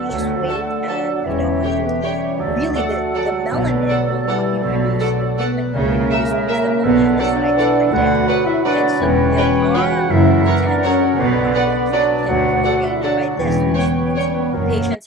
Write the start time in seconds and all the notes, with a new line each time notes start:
Already playing: D3 B3 D4 F#4 A4 B4 D5 F#5 A5
0.02 F#3
0.10 D2 D3 F#3 A3 A4
0.20 D4
0.29 A4
0.38 F#4
0.47 D3 F#4 A4 D5 A5
0.58 A5
0.68 F#5
0.78 D5
0.88 F#3 D4 F#4 A4 D5 A5
0.98 A4
1.07 D4
1.17 F#3
1.24 E1 E2 E3 C#4 G4 C#5 E5
1.34 E4
1.43 G4
1.53 C#5
1.63 A3 G4 C#5 G5
1.73 G5
1.83 B3 B4 C#6
1.93 G4
2.02 G3 C#4 G4 C#5 G5
2.12 G4
2.21 G3
2.30 E4
2.39 D2 D3 F#3 D4 A4 D5
2.48 D4
2.57 F#4
2.66 D5
2.75 A3 F#4 A4 D5 F#5
2.85 F#5
2.95 D6
3.04 A4
3.14 F#3 A4 D5 F#5
3.24 F#4
3.33 A3
3.42 D4
3.51 B1 B2 B3 A4 B4 D5
3.61 F#3
3.70 F#4
3.80 D5
3.89 A4 D5 F#5
4.00 F#5
4.09 A3 A4 D6
4.18 A4
4.24 E3 G3 G4 A4 D5 F#5
4.36 F#4
4.54 F#3
4.63 B1 B2 D3 F#3 F#4
4.72 A3
4.81 F#4
4.90 D5
4.99 D3 A4 D5 F#5
5.09 F#5
5.19 D6
5.29 A4
5.38 B3 A4 B4 D5 F#5
5.48 F#4
5.57 A3
5.65 F#3
5.73 C#2 C#3 A#3 A#4 E5
5.82 C#4
5.92 E4
6.02 A#4
6.11 E4 A#4 E5
6.20 E5
6.29 G#3 G#4 A#5
6.39 A#4
6.47 A#3 E4 A#4 E5
6.59 A#3
6.67 C#4
6.76 A#3
6.84 B1 B2 D3 B3 A4 B4 F#5
6.93 F#3
7.02 F#4
7.11 A4
7.20 F#3 D4 A4 B4 D5 F#5
7.30 F#5
7.40 A5
7.49 B4
7.57 E3 A4 D5 F#5
7.68 F#4
7.76 B3
7.85 F#3
7.92 D2 D3 F#4 B4 F#5
8.01 D4
8.10 F#4
8.18 B4
8.27 F#3 F#4 B4 D5 F#5
8.37 F#5
8.46 E4 E5 B5
8.56 B4
8.64 F#3 D4 F#4 B4 D5 F#5
8.75 B3
8.92 B3
9.00 E1 E2 E3 C#4 C#5 G5
9.09 B3
9.19 G4
9.28 B4
9.37 B2 B4 C#5 G5
9.46 G5
9.56 B5
9.65 C#5
9.75 C#3 F#4 B4 C#5 F#5 G5
9.85 G4
9.95 C#4
10.03 B3
10.10 F#1 F#2 E4 A#4 E5 F#5
10.21 C#3
10.30 F#4
10.38 A#4
10.47 E3 A#4 C#5 F#5
10.58 F#5
10.66 D4 D5 A#5
10.77 C#5
10.84 F#3 C#4 A#4 C#5 F#5
10.94 F#4
11.12 C#3
11.19 B1 B2 D3 B3 B4 D5
11.29 F#3
11.38 F#4
11.47 B4
11.55 B4 D5 F#5
11.66 F#5
11.75 B5
11.85 D5
11.91 F#3 D4 B4 D5 F#5
12.03 F#4
12.12 D4
12.22 F#3
12.28 D2 D3 F#3 F#4 F#5
12.38 A3
12.48 F#4
12.56 A4
12.64 D3 A4 D5 F#5
12.75 F#5
12.84 E4 E5 A5
12.94 D5
13.02 F#3 D4 A4 D5 F#5
13.13 F#4
13.22 D4
13.31 A3
13.38 E1 E2 E3 C#4 C#5 G5
13.48 E4
13.58 G4
13.67 C#5
13.75 B3 G4 B4 C#5 G5
13.87 G5
13.97 C#6
14.06 C#5
14.15 G3 C#4 G4 C#5 G5
14.25 C#4
14.34 B3 E4 B4
14.45 C#4
14.52 F#1 F#2 F#3 A#3 A#4 C#5 F#5
14.61 F#2 C#3
14.68 F#2
14.74 F#2 F#4
14.84 F#2 C#5
14.91 F#2